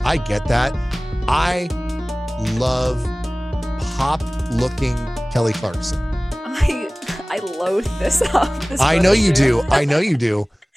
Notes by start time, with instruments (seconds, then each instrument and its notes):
Already playing: 808-style bass D#1, steel-string acoustic guitar F4
0.16 steel-string acoustic guitar D#4
0.45 808-style bass D#1, steel-string acoustic guitar D4, kick
0.55 steel-string acoustic guitar D#4
0.74 808-style bass D#1, steel-string acoustic guitar F4, kick
0.93 steel-string acoustic guitar F#4, snare, clap
1.12 808-style bass D#1, kick
1.22 steel-string acoustic guitar F#4
1.32 808-style bass F#1, kick
1.51 cross-stick
1.70 808-style bass A#1, steel-string acoustic guitar D#4, kick, closed hi-hat
1.89 closed hi-hat
1.99 steel-string acoustic guitar F4
2.08 steel-string acoustic guitar D4, closed hi-hat
2.28 steel-string acoustic guitar D#4, closed hi-hat
2.47 snare, clap, closed hi-hat
2.57 cross-stick
2.66 808-style bass A#1, steel-string acoustic guitar D#4, kick, closed hi-hat
2.85 808-style bass A#2, kick, closed hi-hat
3.05 808-style bass A#1, steel-string acoustic guitar F4, kick
3.24 steel-string acoustic guitar D#4, closed hi-hat
3.53 808-style bass A#1, steel-string acoustic guitar D4, kick
3.62 steel-string acoustic guitar D#4, closed hi-hat
3.82 808-style bass A#1, steel-string acoustic guitar F4, kick, closed hi-hat
3.91 closed hi-hat
4.00 snare, clap, closed hi-hat
4.20 808-style bass A#1, steel-string acoustic guitar D#4, kick, closed hi-hat
4.26 closed hi-hat
4.33 closed hi-hat
4.39 808-style bass A#1, kick, closed hi-hat
4.46 closed hi-hat
4.52 closed hi-hat
4.58 steel-string acoustic guitar F4, cross-stick, open hi-hat
4.78 808-style bass D#1, steel-string acoustic guitar D#4, kick, closed hi-hat
4.97 closed hi-hat
5.07 steel-string acoustic guitar F4
5.16 steel-string acoustic guitar D4, closed hi-hat
5.35 steel-string acoustic guitar D#4, closed hi-hat
5.54 snare, clap, closed hi-hat
5.64 cross-stick
5.74 808-style bass A#1, steel-string acoustic guitar D#4, kick, closed hi-hat
5.93 808-style bass D#1, kick, closed hi-hat
6.12 808-style bass D#1, steel-string acoustic guitar F4, kick
6.32 steel-string acoustic guitar D#4, closed hi-hat
6.60 steel-string acoustic guitar D4
6.70 steel-string acoustic guitar D#4, closed hi-hat
6.89 closed hi-hat
6.96 closed hi-hat
7.02 closed hi-hat
7.08 steel-string acoustic guitar F#4, snare, clap, closed hi-hat
7.28 closed hi-hat
7.37 steel-string acoustic guitar F#4, closed hi-hat
7.47 closed hi-hat
7.53 closed hi-hat
7.60 closed hi-hat
7.66 cross-stick, open hi-hat
7.85 808-style bass A#1, steel-string acoustic guitar D#4, kick, closed hi-hat, crash
8.05 closed hi-hat
8.14 steel-string acoustic guitar F4
8.24 steel-string acoustic guitar D4, closed hi-hat
8.43 steel-string acoustic guitar D#4, closed hi-hat
8.62 snare, clap, closed hi-hat
8.72 cross-stick
8.81 808-style bass A#1, steel-string acoustic guitar D#4, kick, closed hi-hat
9.01 808-style bass A#2, kick, closed hi-hat
9.20 808-style bass A#1, steel-string acoustic guitar F4, kick
9.39 steel-string acoustic guitar D#4, closed hi-hat
9.68 808-style bass A#1, steel-string acoustic guitar D4, kick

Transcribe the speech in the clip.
I get that. I love pop looking Kelly Clarkson. I I loathe this up. This I know you do. I know you do.